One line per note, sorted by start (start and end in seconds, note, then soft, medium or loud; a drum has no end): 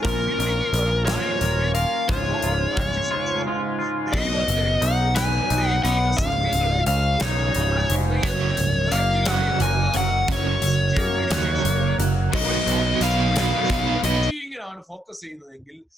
0.03 0.26 A#1 medium
0.03 0.72 A#2 medium
0.03 1.07 F3 medium
0.03 0.40 A#3 medium
0.03 0.40 C#4 loud
0.03 0.39 F4 medium
0.03 1.02 A#4 medium
0.03 0.38 A#4 loud
0.03 kick loud
0.03 closed hi-hat medium
0.39 0.60 A#1 medium
0.39 1.06 A#3 soft
0.39 1.06 C#4 medium
0.39 1.05 F4 medium
0.39 1.04 A#4 medium
0.39 closed hi-hat medium
0.73 1.16 A#1 medium
0.73 closed hi-hat medium
1.05 1.76 A#2 medium
1.05 1.75 F3 medium
1.05 1.38 A#3 medium
1.05 1.40 C#4 medium
1.05 1.40 F4 medium
1.05 1.41 A#4 medium
1.05 1.70 C#5 medium
1.05 snare loud
1.05 closed hi-hat medium
1.39 1.84 D#1 medium
1.39 1.76 A#3 medium
1.39 1.75 C#4 medium
1.39 1.74 F4 medium
1.39 1.73 A#4 medium
1.39 closed hi-hat medium
1.74 2.08 A#3 medium
1.74 2.08 C#4 medium
1.74 2.07 F4 medium
1.74 2.07 A#4 medium
1.74 2.10 F5 medium
1.74 closed hi-hat soft
2.08 2.31 C#1 medium
2.08 2.77 C#2 medium
2.08 2.77 G#2 medium
2.08 2.44 C#3 medium
2.08 2.43 G#3 medium
2.08 2.41 F4 medium
2.08 3.41 C#5 medium
2.08 kick loud
2.08 closed hi-hat medium
2.42 2.65 C#1 medium
2.42 3.11 C#3 medium
2.42 3.10 G#3 medium
2.42 3.09 F4 medium
2.42 closed hi-hat medium
2.77 2.99 C#1 medium
2.77 kick medium
2.77 closed hi-hat medium
3.11 3.81 C#2 medium
3.11 3.44 G#2 medium
3.11 3.45 C#3 medium
3.11 3.45 G#3 medium
3.11 3.46 F4 medium
3.45 4.11 G#2 medium
3.45 3.80 C#3 medium
3.45 3.79 G#3 medium
3.45 3.77 F4 medium
3.79 4.13 C#3 soft
3.79 4.12 G#3 medium
3.79 4.11 F4 medium
4.13 4.42 B1 medium
4.13 5.85 B2 medium
4.13 4.84 D#5 loud
4.13 kick loud
4.13 crash medium
4.48 4.76 F#1 medium
4.48 closed hi-hat medium
4.81 5.39 B1 medium
4.81 5.49 D#4 medium
4.81 5.14 F#5 medium
4.81 closed hi-hat medium
5.15 6.18 B4 medium
5.15 5.69 G#5 loud
5.15 snare loud
5.15 closed hi-hat medium
5.50 5.79 B1 medium
5.50 6.19 D#4 medium
5.50 closed hi-hat medium
5.69 5.83 F#5 loud
5.83 6.13 B1 medium
5.83 6.19 B3 medium
5.83 6.17 F#5 medium
5.83 closed hi-hat medium
6.18 6.47 C#1 loud
6.18 7.89 C#2 medium
6.18 6.82 F5 loud
6.18 kick loud
6.18 closed hi-hat medium
6.53 6.81 C#1 medium
6.53 closed hi-hat medium
6.86 7.15 C#2 medium
6.86 7.54 C#3 medium
6.86 7.22 F5 medium
6.86 closed hi-hat medium
7.20 7.50 B1 medium
7.20 8.23 D#4 medium
7.20 7.94 C#5 medium
7.20 snare loud
7.20 closed hi-hat medium
7.54 7.84 C#1 medium
7.54 8.24 C#3 medium
7.54 closed hi-hat medium
7.90 8.18 F1 medium
7.90 8.24 G#2 medium
7.90 closed hi-hat medium
8.23 8.52 F#1 medium
8.23 8.55 F#2 medium
8.23 9.94 F#2 medium
8.23 8.56 C#3 loud
8.23 8.56 F#3 loud
8.23 8.94 C#5 medium
8.23 kick loud
8.23 closed hi-hat medium
8.57 8.87 C#1 medium
8.57 8.88 F#2 medium
8.57 8.89 C#3 medium
8.57 closed hi-hat medium
8.92 9.49 F#1 medium
8.92 9.59 A#3 medium
8.92 9.27 F5 medium
8.92 closed hi-hat medium
9.25 9.58 F#2 medium
9.25 9.58 C#3 medium
9.25 9.58 F#3 medium
9.25 10.97 F#4 medium
9.25 9.59 F#5 loud
9.25 snare loud
9.25 closed hi-hat loud
9.60 9.89 F#1 medium
9.60 9.91 F#2 medium
9.60 9.91 C#3 medium
9.60 10.96 A#3 medium
9.60 9.93 G#5 loud
9.60 closed hi-hat medium
9.94 10.23 F#1 medium
9.94 10.25 F#2 medium
9.94 10.25 C#3 medium
9.94 11.65 F#3 medium
9.94 10.31 F#5 medium
9.94 closed hi-hat medium
10.28 10.57 F#1 medium
10.28 11.99 F#2 medium
10.28 10.60 F#2 medium
10.28 10.61 C#3 medium
10.28 10.61 F#3 loud
10.28 11.97 C#5 medium
10.28 kick loud
10.28 closed hi-hat medium
10.62 10.91 F#1 medium
10.62 10.94 F#2 medium
10.62 10.94 C#3 medium
10.62 closed hi-hat medium
10.97 11.25 F#2 medium
10.97 11.64 A#3 medium
10.97 kick medium
10.97 closed hi-hat medium
11.30 11.59 D#2 medium
11.30 11.63 F#2 medium
11.30 11.63 C#3 loud
11.30 11.63 F#3 medium
11.30 12.33 F#4 medium
11.30 snare loud
11.30 closed hi-hat loud
11.64 11.93 F#1 medium
11.64 11.96 F#2 medium
11.64 11.96 C#3 medium
11.64 12.33 A#3 medium
11.64 closed hi-hat medium
11.98 12.27 F#1 medium
11.98 12.30 F#2 medium
11.98 12.30 C#3 medium
11.98 12.33 F#3 medium
11.98 closed hi-hat medium
12.33 12.59 B1 loud
12.33 14.32 B2 medium
12.33 14.32 F#3 loud
12.33 12.70 B3 loud
12.33 12.69 D#4 loud
12.33 12.68 F#4 loud
12.33 12.67 B4 loud
12.33 13.04 D#5 loud
12.33 kick loud
12.33 crash loud
12.67 12.92 B1 medium
12.67 13.01 B3 medium
12.67 13.02 D#4 medium
12.67 13.03 F#4 medium
12.67 13.03 B4 medium
12.67 closed hi-hat medium
13.01 13.52 B1 medium
13.01 13.36 B3 medium
13.01 13.36 D#4 medium
13.01 13.35 F#4 medium
13.01 13.35 B4 medium
13.01 14.00 F5 loud
13.01 closed hi-hat medium
13.36 13.69 B3 medium
13.36 13.69 D#4 medium
13.36 13.70 F#4 medium
13.36 13.71 B4 medium
13.36 snare loud
13.36 closed hi-hat medium
13.70 13.95 B1 medium
13.70 14.05 B3 medium
13.70 14.05 D#4 medium
13.70 14.04 F#4 medium
13.70 14.04 B4 medium
13.70 kick medium
13.70 closed hi-hat medium
14.03 14.29 B1 medium
14.03 14.32 B3 medium
14.03 14.32 D#4 medium
14.03 14.32 F#4 medium
14.03 14.32 B4 medium
14.03 14.32 D#5 loud
14.03 closed hi-hat medium